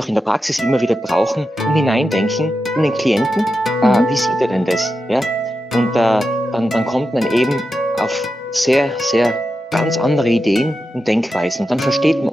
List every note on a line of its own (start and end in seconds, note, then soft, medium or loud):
0.59 2.31 E5 medium
1.09 1.40 C#5 medium
1.40 2.12 B4 medium
1.57 3.66 A2 soft
1.57 3.16 A4 medium
2.12 3.66 B4 medium
2.65 4.56 C#5 medium
3.17 3.24 A4 medium
3.25 3.32 A4 soft
3.32 3.38 A4 soft
3.39 3.46 A4 soft
3.47 3.53 A4 soft
3.53 3.94 A4 soft
3.66 5.70 B2 soft
3.66 5.71 B4 medium
3.94 4.18 A4 medium
4.19 6.38 A4 medium
4.71 6.31 F#5 medium
5.22 6.70 E5 medium
5.71 8.69 B2 soft
5.71 6.50 B4 medium
6.21 6.50 C#5 medium
6.50 7.21 B4 medium
6.71 8.43 E5 medium
7.21 7.30 B4 medium
7.30 7.36 B4 soft
7.36 7.43 B4 soft
7.44 7.51 B4 soft
7.51 7.58 B4 soft
7.58 7.97 B4 soft
7.72 8.99 C#5 medium
7.97 8.23 B4 medium
8.24 8.72 B4 medium
8.73 10.77 B4 medium
8.99 10.90 C#5 medium
9.25 9.77 E5 medium
9.72 12.29 E3 soft
9.77 11.31 E5 medium
10.56 12.16 F#5 medium
11.31 12.29 E5 medium
11.78 12.29 C#3 soft
11.78 12.29 C#5 medium